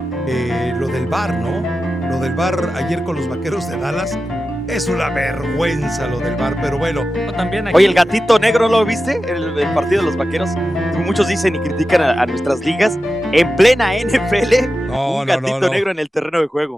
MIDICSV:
0, 0, Header, 1, 6, 480
1, 0, Start_track
1, 0, Key_signature, -1, "major"
1, 0, Tempo, 379747
1, 2068, Time_signature, 6, 2, 24, 8
1, 18916, End_track
2, 0, Start_track
2, 0, Title_t, "Grand piano"
2, 0, Program_c, 0, 0
2, 149, Note_on_c, 0, 72, 58
2, 460, Note_off_c, 0, 72, 0
2, 622, Note_on_c, 0, 77, 81
2, 938, Note_off_c, 0, 77, 0
2, 1110, Note_on_c, 0, 69, 69
2, 1420, Note_off_c, 0, 69, 0
2, 1584, Note_on_c, 0, 77, 72
2, 1898, Note_off_c, 0, 77, 0
2, 2068, Note_on_c, 0, 76, 89
2, 2380, Note_off_c, 0, 76, 0
2, 2547, Note_on_c, 0, 77, 73
2, 2859, Note_off_c, 0, 77, 0
2, 3023, Note_on_c, 0, 72, 64
2, 3338, Note_off_c, 0, 72, 0
2, 3500, Note_on_c, 0, 77, 76
2, 3817, Note_off_c, 0, 77, 0
2, 3984, Note_on_c, 0, 69, 68
2, 4298, Note_off_c, 0, 69, 0
2, 4466, Note_on_c, 0, 77, 71
2, 4779, Note_off_c, 0, 77, 0
2, 4942, Note_on_c, 0, 74, 89
2, 5258, Note_off_c, 0, 74, 0
2, 5430, Note_on_c, 0, 77, 77
2, 5740, Note_off_c, 0, 77, 0
2, 5915, Note_on_c, 0, 70, 65
2, 6222, Note_off_c, 0, 70, 0
2, 6388, Note_on_c, 0, 77, 85
2, 6700, Note_off_c, 0, 77, 0
2, 6865, Note_on_c, 0, 69, 63
2, 7179, Note_off_c, 0, 69, 0
2, 7357, Note_on_c, 0, 77, 69
2, 7663, Note_off_c, 0, 77, 0
2, 7827, Note_on_c, 0, 74, 84
2, 8139, Note_off_c, 0, 74, 0
2, 8303, Note_on_c, 0, 77, 77
2, 8618, Note_off_c, 0, 77, 0
2, 8779, Note_on_c, 0, 70, 68
2, 9097, Note_off_c, 0, 70, 0
2, 9262, Note_on_c, 0, 77, 83
2, 9577, Note_off_c, 0, 77, 0
2, 9745, Note_on_c, 0, 69, 67
2, 10058, Note_off_c, 0, 69, 0
2, 10223, Note_on_c, 0, 77, 75
2, 10538, Note_off_c, 0, 77, 0
2, 10706, Note_on_c, 0, 76, 96
2, 11019, Note_off_c, 0, 76, 0
2, 11187, Note_on_c, 0, 77, 76
2, 11499, Note_off_c, 0, 77, 0
2, 11667, Note_on_c, 0, 72, 67
2, 11979, Note_off_c, 0, 72, 0
2, 12144, Note_on_c, 0, 77, 89
2, 12458, Note_off_c, 0, 77, 0
2, 12623, Note_on_c, 0, 69, 71
2, 12938, Note_off_c, 0, 69, 0
2, 13109, Note_on_c, 0, 77, 72
2, 13420, Note_off_c, 0, 77, 0
2, 13587, Note_on_c, 0, 76, 86
2, 13899, Note_off_c, 0, 76, 0
2, 14072, Note_on_c, 0, 77, 75
2, 14381, Note_off_c, 0, 77, 0
2, 14555, Note_on_c, 0, 72, 61
2, 14862, Note_off_c, 0, 72, 0
2, 15031, Note_on_c, 0, 77, 94
2, 15341, Note_off_c, 0, 77, 0
2, 15519, Note_on_c, 0, 69, 68
2, 15824, Note_off_c, 0, 69, 0
2, 15986, Note_on_c, 0, 77, 72
2, 16299, Note_off_c, 0, 77, 0
2, 16469, Note_on_c, 0, 74, 92
2, 16780, Note_off_c, 0, 74, 0
2, 16948, Note_on_c, 0, 77, 79
2, 17260, Note_off_c, 0, 77, 0
2, 17430, Note_on_c, 0, 70, 65
2, 17740, Note_off_c, 0, 70, 0
2, 17909, Note_on_c, 0, 77, 85
2, 18220, Note_off_c, 0, 77, 0
2, 18391, Note_on_c, 0, 69, 68
2, 18701, Note_off_c, 0, 69, 0
2, 18870, Note_on_c, 0, 77, 67
2, 18916, Note_off_c, 0, 77, 0
2, 18916, End_track
3, 0, Start_track
3, 0, Title_t, "Marimba"
3, 0, Program_c, 1, 12
3, 0, Note_on_c, 1, 62, 71
3, 222, Note_off_c, 1, 62, 0
3, 393, Note_on_c, 1, 69, 77
3, 701, Note_off_c, 1, 69, 0
3, 876, Note_on_c, 1, 65, 68
3, 1182, Note_off_c, 1, 65, 0
3, 1352, Note_on_c, 1, 64, 61
3, 1661, Note_off_c, 1, 64, 0
3, 1830, Note_on_c, 1, 65, 70
3, 2140, Note_off_c, 1, 65, 0
3, 2311, Note_on_c, 1, 62, 68
3, 2621, Note_off_c, 1, 62, 0
3, 2790, Note_on_c, 1, 62, 66
3, 3100, Note_off_c, 1, 62, 0
3, 3271, Note_on_c, 1, 69, 80
3, 3581, Note_off_c, 1, 69, 0
3, 3748, Note_on_c, 1, 65, 64
3, 4060, Note_off_c, 1, 65, 0
3, 4228, Note_on_c, 1, 64, 65
3, 4540, Note_off_c, 1, 64, 0
3, 4706, Note_on_c, 1, 65, 75
3, 5019, Note_off_c, 1, 65, 0
3, 5190, Note_on_c, 1, 62, 60
3, 5500, Note_off_c, 1, 62, 0
3, 5672, Note_on_c, 1, 62, 66
3, 5981, Note_off_c, 1, 62, 0
3, 6151, Note_on_c, 1, 70, 84
3, 6461, Note_off_c, 1, 70, 0
3, 6628, Note_on_c, 1, 69, 67
3, 6940, Note_off_c, 1, 69, 0
3, 7110, Note_on_c, 1, 65, 65
3, 7420, Note_off_c, 1, 65, 0
3, 7587, Note_on_c, 1, 69, 82
3, 7899, Note_off_c, 1, 69, 0
3, 8068, Note_on_c, 1, 62, 65
3, 8380, Note_off_c, 1, 62, 0
3, 8549, Note_on_c, 1, 62, 70
3, 8860, Note_off_c, 1, 62, 0
3, 9031, Note_on_c, 1, 70, 78
3, 9341, Note_off_c, 1, 70, 0
3, 9512, Note_on_c, 1, 69, 73
3, 9821, Note_off_c, 1, 69, 0
3, 9990, Note_on_c, 1, 65, 64
3, 10300, Note_off_c, 1, 65, 0
3, 10468, Note_on_c, 1, 69, 84
3, 10780, Note_off_c, 1, 69, 0
3, 10952, Note_on_c, 1, 62, 69
3, 11261, Note_off_c, 1, 62, 0
3, 11908, Note_on_c, 1, 69, 83
3, 12219, Note_off_c, 1, 69, 0
3, 12392, Note_on_c, 1, 65, 66
3, 12701, Note_off_c, 1, 65, 0
3, 12873, Note_on_c, 1, 64, 68
3, 13181, Note_off_c, 1, 64, 0
3, 13353, Note_on_c, 1, 65, 78
3, 13661, Note_off_c, 1, 65, 0
3, 13832, Note_on_c, 1, 62, 68
3, 14141, Note_off_c, 1, 62, 0
3, 14791, Note_on_c, 1, 69, 87
3, 15101, Note_off_c, 1, 69, 0
3, 15269, Note_on_c, 1, 65, 72
3, 15580, Note_off_c, 1, 65, 0
3, 15747, Note_on_c, 1, 64, 66
3, 16059, Note_off_c, 1, 64, 0
3, 16227, Note_on_c, 1, 65, 80
3, 16539, Note_off_c, 1, 65, 0
3, 16712, Note_on_c, 1, 62, 70
3, 17021, Note_off_c, 1, 62, 0
3, 17667, Note_on_c, 1, 70, 83
3, 17979, Note_off_c, 1, 70, 0
3, 18151, Note_on_c, 1, 69, 70
3, 18461, Note_off_c, 1, 69, 0
3, 18636, Note_on_c, 1, 65, 67
3, 18916, Note_off_c, 1, 65, 0
3, 18916, End_track
4, 0, Start_track
4, 0, Title_t, "Clarinet"
4, 0, Program_c, 2, 71
4, 156, Note_on_c, 2, 64, 57
4, 321, Note_off_c, 2, 64, 0
4, 388, Note_on_c, 2, 64, 58
4, 556, Note_off_c, 2, 64, 0
4, 623, Note_on_c, 2, 64, 62
4, 792, Note_off_c, 2, 64, 0
4, 864, Note_on_c, 2, 64, 75
4, 1033, Note_off_c, 2, 64, 0
4, 1120, Note_on_c, 2, 64, 70
4, 1284, Note_off_c, 2, 64, 0
4, 1350, Note_on_c, 2, 64, 74
4, 1517, Note_off_c, 2, 64, 0
4, 1593, Note_on_c, 2, 64, 74
4, 1759, Note_off_c, 2, 64, 0
4, 1828, Note_on_c, 2, 64, 68
4, 1996, Note_off_c, 2, 64, 0
4, 2075, Note_on_c, 2, 64, 75
4, 2240, Note_off_c, 2, 64, 0
4, 2322, Note_on_c, 2, 64, 71
4, 2485, Note_off_c, 2, 64, 0
4, 2556, Note_on_c, 2, 64, 66
4, 2721, Note_off_c, 2, 64, 0
4, 2795, Note_on_c, 2, 64, 72
4, 2960, Note_off_c, 2, 64, 0
4, 3031, Note_on_c, 2, 64, 66
4, 3198, Note_off_c, 2, 64, 0
4, 3267, Note_on_c, 2, 64, 63
4, 3435, Note_off_c, 2, 64, 0
4, 3511, Note_on_c, 2, 64, 54
4, 3677, Note_off_c, 2, 64, 0
4, 3743, Note_on_c, 2, 64, 50
4, 3912, Note_off_c, 2, 64, 0
4, 3987, Note_on_c, 2, 64, 44
4, 4156, Note_off_c, 2, 64, 0
4, 4228, Note_on_c, 2, 64, 44
4, 4396, Note_off_c, 2, 64, 0
4, 4466, Note_on_c, 2, 64, 36
4, 4635, Note_off_c, 2, 64, 0
4, 4943, Note_on_c, 2, 62, 34
4, 5112, Note_off_c, 2, 62, 0
4, 5188, Note_on_c, 2, 62, 41
4, 5356, Note_off_c, 2, 62, 0
4, 5424, Note_on_c, 2, 62, 43
4, 5594, Note_off_c, 2, 62, 0
4, 5663, Note_on_c, 2, 62, 52
4, 5832, Note_off_c, 2, 62, 0
4, 5903, Note_on_c, 2, 62, 61
4, 6073, Note_off_c, 2, 62, 0
4, 6133, Note_on_c, 2, 62, 66
4, 6306, Note_off_c, 2, 62, 0
4, 6375, Note_on_c, 2, 62, 67
4, 6547, Note_off_c, 2, 62, 0
4, 6609, Note_on_c, 2, 62, 67
4, 6784, Note_off_c, 2, 62, 0
4, 6849, Note_on_c, 2, 62, 73
4, 7024, Note_off_c, 2, 62, 0
4, 7097, Note_on_c, 2, 62, 78
4, 7269, Note_off_c, 2, 62, 0
4, 7351, Note_on_c, 2, 62, 76
4, 7518, Note_off_c, 2, 62, 0
4, 7579, Note_on_c, 2, 62, 68
4, 7750, Note_off_c, 2, 62, 0
4, 7828, Note_on_c, 2, 62, 73
4, 7996, Note_off_c, 2, 62, 0
4, 8063, Note_on_c, 2, 62, 77
4, 8232, Note_off_c, 2, 62, 0
4, 8300, Note_on_c, 2, 62, 73
4, 8471, Note_off_c, 2, 62, 0
4, 8544, Note_on_c, 2, 62, 78
4, 8714, Note_off_c, 2, 62, 0
4, 8781, Note_on_c, 2, 62, 67
4, 8951, Note_off_c, 2, 62, 0
4, 9030, Note_on_c, 2, 62, 60
4, 9197, Note_off_c, 2, 62, 0
4, 9270, Note_on_c, 2, 62, 58
4, 9437, Note_off_c, 2, 62, 0
4, 9514, Note_on_c, 2, 62, 58
4, 9680, Note_off_c, 2, 62, 0
4, 9756, Note_on_c, 2, 62, 47
4, 9921, Note_off_c, 2, 62, 0
4, 9999, Note_on_c, 2, 62, 46
4, 10163, Note_off_c, 2, 62, 0
4, 10229, Note_on_c, 2, 62, 39
4, 10396, Note_off_c, 2, 62, 0
4, 10710, Note_on_c, 2, 64, 39
4, 10877, Note_off_c, 2, 64, 0
4, 10951, Note_on_c, 2, 64, 46
4, 11118, Note_off_c, 2, 64, 0
4, 11180, Note_on_c, 2, 64, 48
4, 11351, Note_off_c, 2, 64, 0
4, 11414, Note_on_c, 2, 64, 55
4, 11587, Note_off_c, 2, 64, 0
4, 11651, Note_on_c, 2, 64, 65
4, 11825, Note_off_c, 2, 64, 0
4, 11902, Note_on_c, 2, 64, 65
4, 12072, Note_off_c, 2, 64, 0
4, 12141, Note_on_c, 2, 64, 70
4, 12311, Note_off_c, 2, 64, 0
4, 12383, Note_on_c, 2, 64, 78
4, 12553, Note_off_c, 2, 64, 0
4, 12624, Note_on_c, 2, 64, 86
4, 12793, Note_off_c, 2, 64, 0
4, 12870, Note_on_c, 2, 64, 81
4, 13037, Note_off_c, 2, 64, 0
4, 13111, Note_on_c, 2, 64, 85
4, 13278, Note_off_c, 2, 64, 0
4, 13349, Note_on_c, 2, 64, 75
4, 13517, Note_off_c, 2, 64, 0
4, 13596, Note_on_c, 2, 64, 81
4, 13761, Note_off_c, 2, 64, 0
4, 13837, Note_on_c, 2, 64, 81
4, 14001, Note_off_c, 2, 64, 0
4, 14074, Note_on_c, 2, 64, 76
4, 14239, Note_off_c, 2, 64, 0
4, 14308, Note_on_c, 2, 64, 83
4, 14476, Note_off_c, 2, 64, 0
4, 14553, Note_on_c, 2, 64, 72
4, 14719, Note_off_c, 2, 64, 0
4, 14789, Note_on_c, 2, 64, 71
4, 14956, Note_off_c, 2, 64, 0
4, 15034, Note_on_c, 2, 64, 65
4, 15200, Note_off_c, 2, 64, 0
4, 15282, Note_on_c, 2, 64, 59
4, 15445, Note_off_c, 2, 64, 0
4, 15510, Note_on_c, 2, 64, 53
4, 15677, Note_off_c, 2, 64, 0
4, 15749, Note_on_c, 2, 64, 46
4, 15917, Note_off_c, 2, 64, 0
4, 15996, Note_on_c, 2, 64, 40
4, 16161, Note_off_c, 2, 64, 0
4, 16464, Note_on_c, 2, 62, 38
4, 16633, Note_off_c, 2, 62, 0
4, 16704, Note_on_c, 2, 62, 42
4, 16873, Note_off_c, 2, 62, 0
4, 16951, Note_on_c, 2, 62, 49
4, 17118, Note_off_c, 2, 62, 0
4, 17193, Note_on_c, 2, 62, 52
4, 17359, Note_off_c, 2, 62, 0
4, 17426, Note_on_c, 2, 62, 60
4, 17594, Note_off_c, 2, 62, 0
4, 17671, Note_on_c, 2, 62, 69
4, 17838, Note_off_c, 2, 62, 0
4, 17913, Note_on_c, 2, 62, 67
4, 18079, Note_off_c, 2, 62, 0
4, 18159, Note_on_c, 2, 62, 80
4, 18323, Note_off_c, 2, 62, 0
4, 18395, Note_on_c, 2, 62, 79
4, 18560, Note_off_c, 2, 62, 0
4, 18620, Note_on_c, 2, 62, 77
4, 18791, Note_off_c, 2, 62, 0
4, 18865, Note_on_c, 2, 62, 76
4, 18916, Note_off_c, 2, 62, 0
4, 18916, End_track
5, 0, Start_track
5, 0, Title_t, "Cello"
5, 0, Program_c, 3, 42
5, 150, Note_on_c, 3, 50, 65
5, 329, Note_off_c, 3, 50, 0
5, 387, Note_on_c, 3, 57, 70
5, 567, Note_off_c, 3, 57, 0
5, 626, Note_on_c, 3, 52, 84
5, 807, Note_off_c, 3, 52, 0
5, 1110, Note_on_c, 3, 60, 65
5, 1289, Note_off_c, 3, 60, 0
5, 1593, Note_on_c, 3, 53, 70
5, 1771, Note_off_c, 3, 53, 0
5, 1836, Note_on_c, 3, 50, 64
5, 2013, Note_off_c, 3, 50, 0
5, 2074, Note_on_c, 3, 52, 77
5, 2251, Note_off_c, 3, 52, 0
5, 2314, Note_on_c, 3, 53, 61
5, 2492, Note_off_c, 3, 53, 0
5, 2552, Note_on_c, 3, 48, 65
5, 2730, Note_off_c, 3, 48, 0
5, 3034, Note_on_c, 3, 50, 64
5, 3211, Note_off_c, 3, 50, 0
5, 3268, Note_on_c, 3, 57, 71
5, 3448, Note_off_c, 3, 57, 0
5, 3514, Note_on_c, 3, 52, 84
5, 3692, Note_off_c, 3, 52, 0
5, 3993, Note_on_c, 3, 60, 67
5, 4171, Note_off_c, 3, 60, 0
5, 4474, Note_on_c, 3, 53, 72
5, 4652, Note_off_c, 3, 53, 0
5, 4718, Note_on_c, 3, 50, 65
5, 4894, Note_off_c, 3, 50, 0
5, 4958, Note_on_c, 3, 53, 82
5, 5134, Note_off_c, 3, 53, 0
5, 5195, Note_on_c, 3, 57, 63
5, 5372, Note_off_c, 3, 57, 0
5, 5430, Note_on_c, 3, 48, 70
5, 5609, Note_off_c, 3, 48, 0
5, 6151, Note_on_c, 3, 58, 68
5, 6330, Note_off_c, 3, 58, 0
5, 6385, Note_on_c, 3, 53, 85
5, 6566, Note_off_c, 3, 53, 0
5, 6862, Note_on_c, 3, 60, 66
5, 7044, Note_off_c, 3, 60, 0
5, 7350, Note_on_c, 3, 57, 65
5, 7529, Note_off_c, 3, 57, 0
5, 7587, Note_on_c, 3, 50, 69
5, 7767, Note_off_c, 3, 50, 0
5, 7827, Note_on_c, 3, 53, 89
5, 8007, Note_off_c, 3, 53, 0
5, 8068, Note_on_c, 3, 57, 67
5, 8248, Note_off_c, 3, 57, 0
5, 8304, Note_on_c, 3, 48, 74
5, 8485, Note_off_c, 3, 48, 0
5, 9033, Note_on_c, 3, 58, 75
5, 9211, Note_off_c, 3, 58, 0
5, 9273, Note_on_c, 3, 53, 90
5, 9451, Note_off_c, 3, 53, 0
5, 9754, Note_on_c, 3, 60, 72
5, 9932, Note_off_c, 3, 60, 0
5, 10232, Note_on_c, 3, 57, 72
5, 10411, Note_off_c, 3, 57, 0
5, 10472, Note_on_c, 3, 50, 74
5, 10650, Note_off_c, 3, 50, 0
5, 10705, Note_on_c, 3, 52, 82
5, 10886, Note_off_c, 3, 52, 0
5, 10946, Note_on_c, 3, 53, 70
5, 11127, Note_off_c, 3, 53, 0
5, 11188, Note_on_c, 3, 48, 75
5, 11368, Note_off_c, 3, 48, 0
5, 12151, Note_on_c, 3, 52, 96
5, 12330, Note_off_c, 3, 52, 0
5, 12633, Note_on_c, 3, 60, 76
5, 12811, Note_off_c, 3, 60, 0
5, 13113, Note_on_c, 3, 53, 73
5, 13291, Note_off_c, 3, 53, 0
5, 13351, Note_on_c, 3, 50, 70
5, 13530, Note_off_c, 3, 50, 0
5, 13591, Note_on_c, 3, 52, 93
5, 13769, Note_off_c, 3, 52, 0
5, 13832, Note_on_c, 3, 53, 72
5, 14010, Note_off_c, 3, 53, 0
5, 14069, Note_on_c, 3, 48, 75
5, 14248, Note_off_c, 3, 48, 0
5, 15035, Note_on_c, 3, 52, 93
5, 15212, Note_off_c, 3, 52, 0
5, 15518, Note_on_c, 3, 60, 75
5, 15694, Note_off_c, 3, 60, 0
5, 16002, Note_on_c, 3, 53, 71
5, 16177, Note_off_c, 3, 53, 0
5, 16233, Note_on_c, 3, 50, 65
5, 16411, Note_off_c, 3, 50, 0
5, 16477, Note_on_c, 3, 53, 84
5, 16653, Note_off_c, 3, 53, 0
5, 16723, Note_on_c, 3, 57, 72
5, 16897, Note_off_c, 3, 57, 0
5, 16959, Note_on_c, 3, 48, 75
5, 17135, Note_off_c, 3, 48, 0
5, 17908, Note_on_c, 3, 53, 92
5, 18088, Note_off_c, 3, 53, 0
5, 18387, Note_on_c, 3, 60, 63
5, 18567, Note_off_c, 3, 60, 0
5, 18866, Note_on_c, 3, 57, 70
5, 18916, Note_off_c, 3, 57, 0
5, 18916, End_track
6, 0, Start_track
6, 0, Title_t, "Double bass"
6, 0, Program_c, 4, 43
6, 0, Note_on_c, 4, 41, 61
6, 4803, Note_off_c, 4, 41, 0
6, 4942, Note_on_c, 4, 34, 64
6, 10558, Note_off_c, 4, 34, 0
6, 10707, Note_on_c, 4, 41, 69
6, 16321, Note_off_c, 4, 41, 0
6, 16471, Note_on_c, 4, 34, 64
6, 18916, Note_off_c, 4, 34, 0
6, 18916, End_track
0, 0, End_of_file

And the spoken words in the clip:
eh, lo del bar, ¿no? Lo del bar ayer con los vaqueros de Dallas es una vergüenza lo del bar, pero bueno. O también Oye, el gatito negro, ¿lo viste? El, partido de los vaqueros. Muchos dicen y critican a, nuestras ligas. En plena NFL, un gatito negro en el terreno de juego.